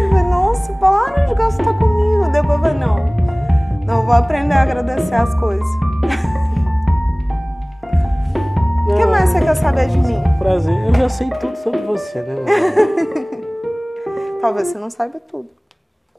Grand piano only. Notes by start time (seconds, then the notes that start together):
0.11 A#5
0.54 G5
1.07 F5
1.28 G5
1.59 A5
1.81 A#5
2.02 A#5
2.23 A5
2.44 A#5
2.65 D#5
2.86 F5
3.28 F5
3.49 G5
3.92 A5
4.34 G5
4.55 D#5
4.97 D#5
5.19 D6
5.40 D6
5.61 C6
5.82 D6
6.03 G5
6.24 A5
6.66 A5
6.87 A#5
7.30 G5
7.83 F5
8.04 G5
8.35 A5
8.57 A#5
8.78 A#5
8.99 A5
9.21 A#5
9.41 D#5
9.62 F5
10.04 F5
10.25 G5
10.68 A5
11.10 G5
11.31 D#5
11.73 D#5
11.95 D5
12.16 D5
12.37 C5
12.58 D5
12.79 G4
13.00 A4
13.42 A4
13.64 A#4
14.06 G4
14.59 F4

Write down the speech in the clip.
Eu falei, nossa, para de gastar comigo. Depois eu falei, não, não, vou aprender a agradecer as coisas. O que mais você quer saber de mim? Um prazer. Eu já sei tudo sobre você, né? mano? Talvez você não saiba tudo.